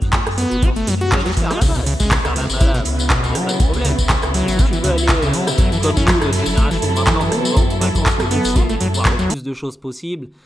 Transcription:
0.02 F#2, kick, closed hi-hat
0.13 kick, snare, clap, closed hi-hat
0.27 F#2, cross-stick, closed hi-hat
0.38 B3, closed hi-hat, open hi-hat
0.51 F#1, closed hi-hat
0.62 F#4, kick, closed hi-hat
0.76 A3, closed hi-hat
0.87 F#2 F#3, closed hi-hat, open hi-hat
1.01 F#4, closed hi-hat
1.12 F#3, kick, snare, clap, closed hi-hat
1.19 snare, closed hi-hat
1.26 E2 F#3, snare, closed hi-hat
1.32 snare, closed hi-hat
1.37 E3, kick, closed hi-hat, open hi-hat
1.51 F#4, cross-stick, open hi-hat
1.61 C#2 C#3 B3 E4, kick, closed hi-hat, crash, tambourine
1.75 B2, closed hi-hat, tambourine
1.86 C#3, closed hi-hat, open hi-hat
2.00 C#2 G#3, kick, snare, closed hi-hat, tambourine
2.11 B2, kick, snare, clap, closed hi-hat, tambourine
2.25 C#2, cross-stick, closed hi-hat, tambourine
2.36 C#2, open hi-hat
2.50 G#1, closed hi-hat, tambourine
2.60 E4, kick, closed hi-hat, tambourine
2.74 B2, snare, closed hi-hat, tambourine
2.85 C#2, closed hi-hat, open hi-hat
2.99 closed hi-hat, tambourine
3.10 B2, kick, snare, clap, closed hi-hat, tambourine
3.24 C#2, closed hi-hat, tambourine
3.35 F#3, cross-stick, closed hi-hat, open hi-hat
3.49 closed hi-hat, tambourine
3.60 C#2 C#4, kick, closed hi-hat, tambourine
3.73 closed hi-hat, tambourine
3.85 C#3, closed hi-hat, open hi-hat
3.98 C#2, kick, closed hi-hat, tambourine
4.09 kick, snare, clap, closed hi-hat, tambourine
4.22 C#2, cross-stick, closed hi-hat, tambourine
4.34 F#3, closed hi-hat, open hi-hat
4.48 G#1, closed hi-hat, tambourine
4.59 C#4, kick, closed hi-hat, tambourine
4.73 E3, closed hi-hat, tambourine
4.84 C#2 C#3, closed hi-hat, open hi-hat
4.98 closed hi-hat, tambourine
5.08 C#3, kick, snare, clap, closed hi-hat, tambourine
5.22 C#2 C#3, closed hi-hat, tambourine
5.33 F#3, closed hi-hat, open hi-hat
5.47 B2, cross-stick, closed hi-hat, tambourine
5.58 F#2 F#3 A4, kick, closed hi-hat, tambourine
5.72 E3, closed hi-hat, tambourine
5.82 F#3, closed hi-hat, open hi-hat
5.97 F#2 C#4, kick, snare, closed hi-hat, tambourine
6.07 E3, kick, snare, clap, closed hi-hat, tambourine
6.22 F#2, cross-stick, closed hi-hat, tambourine
6.33 F#2, open hi-hat
6.46 F#1, closed hi-hat, tambourine
6.57 A3, kick, closed hi-hat, tambourine
6.71 E3, snare, closed hi-hat, tambourine
6.82 F#2, closed hi-hat, open hi-hat
6.96 closed hi-hat, tambourine
7.07 E3, kick, snare, clap, closed hi-hat, tambourine
7.21 F#2, closed hi-hat, tambourine
7.32 B3, cross-stick, closed hi-hat, open hi-hat
7.45 closed hi-hat, tambourine
7.57 F#2 F#4, kick, closed hi-hat, tambourine
7.70 closed hi-hat, tambourine
7.81 F#3, closed hi-hat, open hi-hat
7.95 F#2, kick, closed hi-hat, tambourine
8.06 kick, snare, clap, closed hi-hat, tambourine
8.20 F#2, cross-stick, closed hi-hat, tambourine
8.31 B3, closed hi-hat, open hi-hat
8.45 F#1, closed hi-hat, tambourine
8.56 F#4, kick, closed hi-hat, tambourine
8.69 A3, closed hi-hat, tambourine
8.81 F#2 F#3, closed hi-hat, open hi-hat
8.94 closed hi-hat, tambourine
9.05 F#3, kick, snare, clap, closed hi-hat, tambourine
9.19 E2 F#3, closed hi-hat, tambourine
9.30 B3, closed hi-hat, open hi-hat

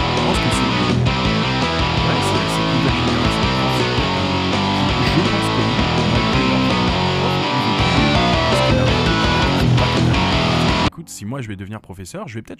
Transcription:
Already playing: E1 E2
0.00 B2 E3
0.16 snare, open hi-hat
0.27 snare
0.34 A1 A2 E3 A3, kick
0.51 C2 C3 G3 C4, kick, open hi-hat
0.69 B1 B2 F#3 B3
0.81 snare
0.88 E1 E2 B2, snare, open hi-hat
1.06 C2 C3 G3 C4, kick
1.24 A1 A2 E3 A3, kick, open hi-hat
1.43 C2 C3 G3 C4
1.61 E2 E3 B3 E4, snare, open hi-hat
1.71 snare
1.79 E1 E2 B2 E3, kick
1.97 E1 E2 B2 E3, kick, open hi-hat
2.15 G1 G2 D3 G3
2.26 snare
2.33 A1 A2 E3 A3, snare, open hi-hat
2.70 open hi-hat
2.87 E1 E2 B2 E3, kick
3.06 snare, open hi-hat
3.17 snare
3.24 A1 A2 E3 A3, kick
3.42 C2 C3 G3 C4, kick, open hi-hat
3.71 snare
3.79 B1 B2 F#3 B3, snare, open hi-hat
3.96 F#1 F#2 C#3 F#3, kick
4.16 open hi-hat
4.51 G1 G2 D3 G3, snare, open hi-hat
4.63 snare
4.88 E1 E2 B2 E3, kick, open hi-hat
5.06 G1 G2 D3 G3, kick
5.17 snare
5.24 A1 A2 E3 A3, snare, open hi-hat
5.61 open hi-hat
5.78 E1 E2 B2 E3, kick
5.97 snare, open hi-hat
6.08 snare
6.15 A1 A2 E3 A3, kick
6.32 C2 C3 G3 C4, kick, open hi-hat
6.69 B1 B2 F#3 B3, snare, open hi-hat
6.88 F#1 F#2 C#3 F#3, kick
7.06 open hi-hat
7.42 G2 D3 G3
7.79 E1 E2 B2 E3 G5, kick, crash
7.96 D2 D3 A3 D4, kick, open hi-hat
8.15 B1 B2 F#3 B3 F5, kick, open hi-hat
8.33 E1 E2 B2 E3 E5, kick, open hi-hat
8.51 C2 C3 G3 C4 D5, snare, open hi-hat
8.69 E1 E2 B2 C5, kick, open hi-hat
8.87 E1 E2 B2 E3 A4, kick, open hi-hat
9.05 A1 A2 E3 A3 B4, kick, open hi-hat
9.24 E1 E2 B2 E3, kick, open hi-hat
9.41 F#1 F#2 C#3 F#3, kick, open hi-hat
9.60 E1 E2 B2, kick, open hi-hat
9.77 E1 E2 B2 E3, kick, open hi-hat
9.96 E1 E2 B2, snare, open hi-hat
10.13 F#1 F#2 C#3 F#3, kick, open hi-hat
10.31 E1 E2 B2 E3, kick, open hi-hat
10.51 open hi-hat
10.67 E1 E2 B2 E3, kick, crash
10.85 D3

